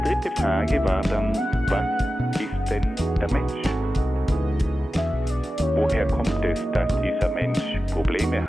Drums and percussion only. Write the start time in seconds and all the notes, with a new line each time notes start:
0.05 closed hi-hat
0.22 closed hi-hat
0.36 closed hi-hat
0.68 kick, closed hi-hat
0.87 kick, closed hi-hat
1.03 finger snap, snare, closed hi-hat
1.34 closed hi-hat
1.53 kick
1.68 kick, closed hi-hat
1.99 kick, closed hi-hat
2.33 finger snap, snare, closed hi-hat
2.66 closed hi-hat
2.83 kick
2.97 closed hi-hat
3.16 kick
3.29 kick, closed hi-hat
3.48 closed hi-hat
3.64 finger snap, snare, closed hi-hat
3.95 kick, closed hi-hat
4.28 kick, closed hi-hat
4.60 kick, closed hi-hat
4.94 finger snap, snare, closed hi-hat
5.27 closed hi-hat
5.44 closed hi-hat
5.58 closed hi-hat
5.90 kick, closed hi-hat
6.09 kick, closed hi-hat
6.25 finger snap, snare, closed hi-hat
6.56 closed hi-hat
6.75 kick
6.89 kick, closed hi-hat
7.21 kick, closed hi-hat
7.55 finger snap, snare, closed hi-hat
7.88 closed hi-hat
8.05 kick
8.19 closed hi-hat